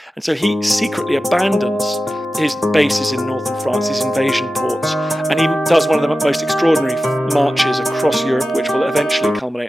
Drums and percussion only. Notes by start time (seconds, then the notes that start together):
0.43 shaker
0.70 shaker
0.84 shaker
0.98 shaker
1.25 shaker
1.39 shaker
1.52 shaker
1.80 shaker
1.94 shaker
2.08 shaker
2.35 shaker
2.49 shaker
2.62 shaker
2.90 shaker
3.04 shaker
3.18 shaker
3.46 shaker
3.60 shaker
3.74 shaker
4.01 shaker
4.14 shaker
4.29 shaker
4.56 shaker
4.69 shaker
4.83 shaker
5.11 shaker
5.25 shaker
5.38 shaker
5.66 shaker
5.79 shaker
5.93 shaker
6.20 shaker
6.34 shaker
6.48 shaker
6.75 shaker
6.89 shaker
7.03 shaker
7.31 shaker
7.58 shaker
7.86 shaker
8.00 shaker
8.13 shaker
8.41 shaker
8.55 shaker
8.69 shaker
8.96 shaker
9.10 shaker
9.24 shaker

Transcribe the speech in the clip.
and so he secretly abandons his bases in northern France, his invasion ports, and he does one of the most extraordinary marches across Europe, which will eventually culminate